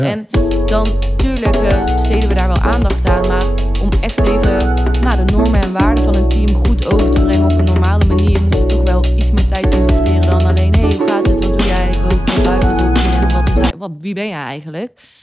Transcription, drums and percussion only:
0.34 kick loud
0.34 closed hi-hat medium
0.51 closed hi-hat medium
0.68 closed hi-hat medium
0.85 closed hi-hat medium
1.02 closed hi-hat medium
1.19 kick medium
1.19 closed hi-hat medium
1.19 high bongo medium
1.37 closed hi-hat medium
1.45 kick loud
1.54 closed hi-hat medium
1.54 high bongo medium
1.71 kick loud
1.71 closed hi-hat medium
1.88 closed hi-hat medium
2.05 closed hi-hat medium
2.13 high bongo medium
2.22 closed hi-hat medium
2.30 high bongo medium
2.39 closed hi-hat medium
2.56 kick loud
2.56 closed hi-hat medium
2.73 closed hi-hat medium
2.82 kick medium
2.90 closed hi-hat medium
2.90 high bongo medium
3.07 kick loud
3.07 closed hi-hat medium
3.24 closed hi-hat medium
3.41 closed hi-hat medium
3.58 closed hi-hat medium
3.75 closed hi-hat medium
3.92 kick medium
3.92 closed hi-hat medium
3.92 high bongo medium
4.09 closed hi-hat medium
4.18 kick loud
4.26 closed hi-hat medium
4.26 high bongo medium
4.43 kick loud
4.43 closed hi-hat medium
4.60 closed hi-hat medium
4.77 closed hi-hat medium
4.86 high bongo medium
4.94 closed hi-hat medium
5.03 high bongo medium
5.11 closed hi-hat medium
5.29 kick loud
5.29 closed hi-hat medium
5.46 closed hi-hat medium
5.54 kick medium
5.63 closed hi-hat medium
5.63 high bongo medium
5.80 kick loud
5.80 closed hi-hat medium
5.97 closed hi-hat medium
6.14 closed hi-hat medium
6.31 closed hi-hat medium
6.48 closed hi-hat medium
6.65 kick medium
6.65 closed hi-hat medium
6.65 high bongo medium
6.82 closed hi-hat medium
6.91 kick loud
6.99 closed hi-hat medium
6.99 high bongo medium
7.16 kick loud
7.16 closed hi-hat medium
7.33 closed hi-hat medium
7.50 closed hi-hat medium
7.59 high bongo medium
7.67 closed hi-hat medium
7.76 high bongo medium
7.84 closed hi-hat medium
8.01 kick loud
8.01 closed hi-hat medium
8.19 closed hi-hat medium
8.27 kick medium
8.35 closed hi-hat medium
8.35 high bongo medium
8.52 kick loud
8.52 closed hi-hat medium
8.70 closed hi-hat medium
8.87 closed hi-hat medium
9.04 closed hi-hat medium
9.21 closed hi-hat medium
9.37 kick medium
9.37 closed hi-hat medium
9.37 high bongo medium
9.55 closed hi-hat medium
9.64 kick loud
9.72 closed hi-hat medium
9.72 high bongo medium
9.89 kick loud
9.89 closed hi-hat medium
10.06 closed hi-hat medium
10.23 closed hi-hat medium
10.32 high bongo medium
10.40 closed hi-hat medium
10.50 high bongo medium
10.57 closed hi-hat medium
10.74 kick loud
10.74 closed hi-hat medium
10.91 closed hi-hat medium
11.08 closed hi-hat medium
11.08 high bongo medium
11.25 kick loud
11.25 closed hi-hat medium
11.42 closed hi-hat medium
11.42 cabasa medium
11.59 snare loud
11.59 closed hi-hat medium
11.76 closed hi-hat medium
11.76 cabasa medium
11.93 closed hi-hat medium
12.10 kick medium
12.10 closed hi-hat medium
12.10 high bongo medium
12.10 cabasa medium
12.28 snare loud
12.28 closed hi-hat medium
12.36 kick loud
12.45 closed hi-hat medium
12.45 high bongo medium
12.45 cabasa medium
12.62 kick loud
12.62 closed hi-hat medium
12.79 closed hi-hat medium
12.79 cabasa medium
12.96 snare loud
12.96 closed hi-hat medium
13.05 high bongo medium
13.13 closed hi-hat medium
13.13 cabasa medium
13.22 high bongo medium
13.30 closed hi-hat medium
13.47 kick loud
13.47 closed hi-hat medium
13.47 cabasa medium
13.64 snare loud
13.64 closed hi-hat medium

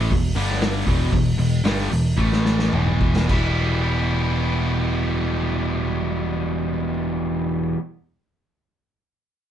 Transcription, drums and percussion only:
0.11 kick medium
0.11 open hi-hat medium
0.36 open hi-hat medium
0.50 snare soft
0.61 snare loud
0.61 open hi-hat medium
0.87 kick medium
0.87 open hi-hat medium
1.12 kick medium
1.12 open hi-hat medium
1.38 open hi-hat medium
1.65 snare loud
1.65 open hi-hat medium
1.79 snare soft
1.91 open hi-hat medium
2.18 kick medium
2.32 snare medium
2.46 snare medium
2.59 snare medium
2.73 mid tom medium
2.86 mid tom medium
3.01 kick medium
3.16 snare medium
3.29 kick loud
3.29 crash medium

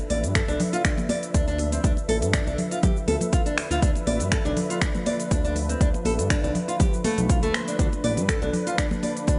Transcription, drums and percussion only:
0.10 open hi-hat loud
0.10 high conga loud
0.24 closed hi-hat soft
0.24 muted conga soft
0.24 shaker medium
0.35 finger snap medium
0.35 kick loud
0.35 closed hi-hat medium
0.35 shaker medium
0.48 muted conga medium
0.48 shaker soft
0.60 open hi-hat medium
0.60 low conga loud
0.73 closed hi-hat soft
0.73 shaker medium
0.85 finger snap loud
0.85 kick loud
0.85 closed hi-hat medium
0.85 muted conga soft
0.85 shaker medium
0.98 high conga medium
0.98 low conga medium
0.98 shaker soft
1.09 open hi-hat loud
1.09 muted conga medium
1.09 high conga loud
1.23 closed hi-hat soft
1.23 shaker medium
1.34 kick loud
1.34 closed hi-hat medium
1.34 muted conga soft
1.34 shaker medium
1.48 shaker soft
1.58 open hi-hat medium
1.58 muted conga medium
1.58 high conga medium
1.72 closed hi-hat soft
1.72 shaker medium
1.84 kick loud
1.84 closed hi-hat medium
1.84 shaker medium
1.97 muted conga medium
1.97 shaker soft
2.09 open hi-hat medium
2.09 high conga loud
2.22 closed hi-hat soft
2.22 muted conga soft
2.22 shaker medium
2.33 finger snap medium
2.33 kick loud
2.33 closed hi-hat medium
2.33 shaker medium
2.47 muted conga medium
2.47 shaker soft
2.58 open hi-hat medium
2.58 low conga loud
2.71 closed hi-hat soft
2.71 shaker medium
2.83 kick loud
2.83 closed hi-hat medium
2.83 muted conga soft
2.83 low conga loud
2.83 shaker medium
2.97 shaker soft
3.08 open hi-hat medium
3.08 muted conga medium
3.08 high conga loud
3.21 closed hi-hat soft
3.21 high conga medium
3.21 low conga medium
3.21 shaker medium
3.33 kick loud
3.33 closed hi-hat medium
3.33 muted conga soft
3.33 shaker medium
3.46 closed hi-hat soft
3.46 shaker soft
3.58 finger snap medium
3.58 open hi-hat medium
3.58 muted conga medium
3.58 high conga medium
3.71 closed hi-hat soft
3.71 shaker medium
3.82 kick loud
3.82 closed hi-hat medium
3.82 shaker medium
3.95 muted conga soft
3.95 shaker soft
4.07 open hi-hat medium
4.07 high conga loud
4.20 closed hi-hat soft
4.20 muted conga soft
4.20 shaker medium
4.32 finger snap medium
4.32 kick loud
4.32 closed hi-hat medium
4.32 shaker medium
4.45 muted conga medium
4.45 shaker soft
4.57 open hi-hat medium
4.57 low conga loud
4.70 closed hi-hat soft
4.70 shaker medium
4.81 finger snap loud
4.81 kick loud
4.81 closed hi-hat medium
4.81 muted conga soft
4.81 shaker medium
4.95 high conga medium
4.95 low conga loud
4.95 shaker soft
5.06 open hi-hat medium
5.06 muted conga soft
5.06 high conga loud
5.20 closed hi-hat soft
5.20 shaker medium
5.31 kick loud
5.31 closed hi-hat medium
5.31 muted conga soft
5.31 shaker medium
5.45 shaker soft
5.55 open hi-hat medium
5.55 muted conga soft
5.55 high conga medium
5.69 closed hi-hat soft
5.69 shaker medium
5.81 kick loud
5.81 closed hi-hat medium
5.81 shaker medium
5.94 muted conga medium
5.94 shaker soft
6.05 open hi-hat medium
6.05 high conga medium
6.19 closed hi-hat soft
6.19 muted conga soft
6.19 shaker medium
6.30 finger snap medium
6.30 kick loud
6.30 closed hi-hat medium
6.30 shaker medium
6.44 muted conga soft
6.44 shaker soft
6.55 open hi-hat medium
6.55 low conga loud
6.69 closed hi-hat soft
6.69 shaker medium
6.80 kick loud
6.80 closed hi-hat medium
6.80 muted conga soft
6.80 low conga loud
6.80 shaker medium
6.93 shaker soft
7.04 open hi-hat medium
7.04 muted conga medium
7.04 high conga loud
7.18 closed hi-hat soft
7.18 high conga medium
7.18 low conga medium
7.18 shaker medium
7.29 kick loud
7.29 closed hi-hat medium
7.29 muted conga soft
7.29 shaker medium
7.43 closed hi-hat soft
7.43 shaker soft
7.54 finger snap medium
7.54 open hi-hat medium
7.54 muted conga medium
7.54 high conga medium
7.68 closed hi-hat soft
7.68 shaker medium
7.79 kick loud
7.79 closed hi-hat medium
7.79 shaker medium
7.93 muted conga soft
7.93 shaker soft
8.04 open hi-hat medium
8.04 high conga medium
8.17 closed hi-hat soft
8.17 muted conga soft
8.17 shaker medium
8.29 finger snap medium
8.29 kick loud
8.29 closed hi-hat medium
8.29 shaker medium
8.42 muted conga soft
8.42 shaker soft
8.53 open hi-hat medium
8.53 low conga loud
8.67 closed hi-hat soft
8.67 shaker medium
8.78 finger snap medium
8.78 kick loud
8.78 closed hi-hat medium
8.78 muted conga soft
8.78 shaker medium
8.91 high conga medium
8.91 low conga medium
8.91 shaker soft
9.03 open hi-hat medium
9.03 muted conga medium
9.03 high conga loud
9.17 closed hi-hat soft
9.17 shaker medium
9.27 kick loud
9.27 closed hi-hat medium
9.27 muted conga soft
9.27 shaker medium

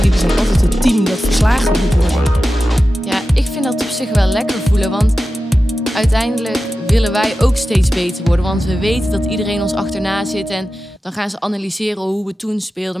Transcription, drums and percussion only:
0.04 kick loud
0.04 closed hi-hat medium
0.12 snare medium
0.21 closed hi-hat medium
0.29 snare medium
0.29 closed hi-hat soft
0.37 snare loud
0.37 closed hi-hat medium
0.47 closed hi-hat soft
0.55 kick loud
0.55 closed hi-hat medium
0.64 closed hi-hat soft
0.72 closed hi-hat medium
0.89 closed hi-hat medium
0.98 closed hi-hat soft
1.06 snare loud
1.06 closed hi-hat medium
1.15 closed hi-hat soft
1.24 closed hi-hat medium
1.24 open hi-hat medium
1.32 snare soft
1.40 kick loud
1.40 closed hi-hat medium
1.50 snare soft
1.58 closed hi-hat medium
1.66 closed hi-hat soft
1.75 snare loud
1.75 closed hi-hat medium
1.84 closed hi-hat soft
1.92 kick loud
1.92 closed hi-hat medium
2.01 snare soft
2.01 closed hi-hat soft
2.09 closed hi-hat medium
2.09 closed hi-hat loud
2.26 kick loud
2.26 closed hi-hat medium
2.35 kick medium
2.35 closed hi-hat soft
2.43 snare loud
2.43 closed hi-hat medium
2.52 snare medium
2.61 closed hi-hat medium
2.69 snare soft
2.78 kick loud
2.78 closed hi-hat medium
2.95 closed hi-hat medium
3.03 closed hi-hat soft
3.12 snare loud
3.12 closed hi-hat medium
3.29 kick loud
3.29 closed hi-hat medium
3.38 closed hi-hat soft
3.46 closed hi-hat medium
3.64 closed hi-hat medium
3.72 closed hi-hat soft
3.81 snare loud
3.81 closed hi-hat medium
3.98 closed hi-hat medium
4.15 kick loud
4.15 closed hi-hat medium
4.32 closed hi-hat medium
4.41 closed hi-hat soft
4.49 snare loud
4.49 closed hi-hat medium
4.66 kick loud
4.66 closed hi-hat medium
4.75 closed hi-hat soft
4.83 closed hi-hat medium
5.01 kick loud
5.01 closed hi-hat medium
5.09 closed hi-hat soft
5.18 snare loud
5.18 closed hi-hat medium
5.35 closed hi-hat medium
5.52 kick loud
5.52 closed hi-hat medium
5.69 closed hi-hat medium
5.78 closed hi-hat soft
5.86 snare loud
5.86 closed hi-hat medium
6.03 kick loud
6.03 closed hi-hat medium
6.12 closed hi-hat soft
6.21 closed hi-hat medium
6.38 closed hi-hat medium
6.46 closed hi-hat soft
6.55 snare loud
6.55 closed hi-hat medium
6.72 closed hi-hat medium
6.89 kick loud
6.89 closed hi-hat medium
7.06 closed hi-hat medium
7.15 closed hi-hat soft
7.24 snare loud
7.24 closed hi-hat loud
7.41 kick loud
7.41 closed hi-hat medium
7.49 closed hi-hat soft
7.58 closed hi-hat medium
7.75 kick loud
7.75 closed hi-hat medium
7.84 kick medium
7.84 closed hi-hat soft
7.92 snare loud
7.92 closed hi-hat medium
8.09 closed hi-hat medium
8.26 kick loud

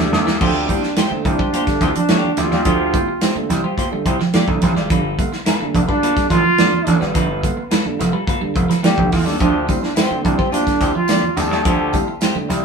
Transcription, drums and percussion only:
0.13 snare medium
0.13 high conga medium
0.13 low conga medium
0.27 snare medium
0.41 kick loud
0.41 crash loud
0.55 muted conga soft
0.69 kick medium
0.69 closed hi-hat medium
0.69 high conga medium
0.83 snare soft
0.96 snare loud
0.96 closed hi-hat medium
0.96 muted conga soft
1.12 muted conga soft
1.12 high conga medium
1.25 kick medium
1.25 closed hi-hat medium
1.25 low conga medium
1.39 kick medium
1.54 closed hi-hat medium
1.54 high conga medium
1.67 kick medium
1.67 snare soft
1.67 closed hi-hat soft
1.81 kick medium
1.81 snare soft
1.81 closed hi-hat medium
1.95 closed hi-hat medium
2.09 snare loud
2.09 closed hi-hat medium
2.09 muted conga soft
2.09 high conga medium
2.24 low conga medium
2.37 snare soft
2.37 closed hi-hat medium
2.37 high conga medium
2.37 low conga medium
2.51 snare soft
2.65 kick loud
2.65 closed hi-hat medium
2.65 muted conga soft
2.94 kick loud
2.94 closed hi-hat medium
2.94 high conga medium
3.21 snare loud
3.21 closed hi-hat loud
3.36 high conga medium
3.49 snare soft
3.49 closed hi-hat medium
3.49 low conga medium
3.78 kick medium
3.78 closed hi-hat medium
3.78 high conga medium
3.92 muted conga soft
4.06 kick medium
4.06 closed hi-hat medium
4.20 snare soft
4.34 snare loud
4.34 closed hi-hat medium
4.34 muted conga soft
4.34 high conga medium
4.48 kick medium
4.48 low conga medium
4.62 kick medium
4.62 snare soft
4.62 closed hi-hat medium
4.62 high conga medium
4.62 low conga medium
4.76 snare soft
4.89 kick loud
4.89 closed hi-hat medium
4.89 muted conga soft
5.19 kick medium
5.19 closed hi-hat medium
5.19 high conga medium
5.33 snare soft
5.46 snare loud
5.46 closed hi-hat loud
5.46 muted conga soft
5.61 high conga medium
5.74 kick medium
5.74 closed hi-hat medium
5.74 low conga medium
5.89 kick medium
6.03 closed hi-hat medium
6.03 high conga medium
6.17 kick medium
6.17 snare soft
6.17 closed hi-hat soft
6.30 kick medium
6.30 snare soft
6.30 closed hi-hat medium
6.58 snare loud
6.58 closed hi-hat medium
6.58 muted conga soft
6.58 high conga medium
6.73 low conga medium
6.87 snare soft
6.87 closed hi-hat medium
6.87 high conga medium
6.87 low conga medium
7.01 snare soft
7.14 kick loud
7.14 closed hi-hat medium
7.14 muted conga soft
7.43 kick medium
7.43 closed hi-hat medium
7.43 high conga medium
7.71 snare loud
7.71 closed hi-hat loud
7.85 muted conga soft
7.85 high conga medium
7.99 snare soft
7.99 closed hi-hat medium
7.99 low conga medium
8.27 kick loud
8.27 closed hi-hat medium
8.27 muted conga soft
8.27 high conga medium
8.42 muted conga soft
8.56 kick loud
8.56 closed hi-hat medium
8.70 snare soft
8.70 closed hi-hat medium
8.84 snare loud
8.84 closed hi-hat medium
8.84 muted conga soft
8.84 high conga medium
8.98 kick medium
8.98 low conga medium
9.12 kick medium
9.12 snare soft
9.12 open hi-hat medium
9.12 high conga medium
9.12 low conga medium
9.27 snare soft
9.40 kick loud
9.40 closed hi-hat medium
9.40 tambourine soft
9.54 muted conga soft
9.68 kick medium
9.68 closed hi-hat medium
9.68 tambourine medium
9.68 high conga medium
9.83 snare soft
9.96 snare loud
9.96 closed hi-hat loud
9.96 tambourine loud
9.96 muted conga soft
10.11 high conga medium
10.25 kick medium
10.25 closed hi-hat medium
10.25 low conga medium
10.39 kick medium
10.52 closed hi-hat medium
10.52 tambourine medium
10.52 muted conga soft
10.52 high conga medium
10.67 kick medium
10.67 snare soft
10.67 closed hi-hat soft
10.81 kick loud
10.81 snare soft
10.81 closed hi-hat medium
10.81 tambourine medium
11.08 snare loud
11.08 closed hi-hat medium
11.08 tambourine loud
11.08 muted conga soft
11.08 high conga medium
11.23 muted conga soft
11.23 low conga medium
11.37 snare soft
11.37 closed hi-hat medium
11.37 tambourine medium
11.37 high conga medium
11.37 low conga medium
11.52 snare soft
11.65 kick loud
11.65 closed hi-hat medium
11.65 tambourine soft
11.79 muted conga soft
11.93 kick medium
11.93 closed hi-hat medium
11.93 tambourine medium
11.93 high conga medium
12.21 snare loud
12.21 closed hi-hat medium
12.21 tambourine medium
12.21 muted conga soft
12.36 high conga medium
12.50 snare soft
12.50 closed hi-hat medium
12.50 low conga medium

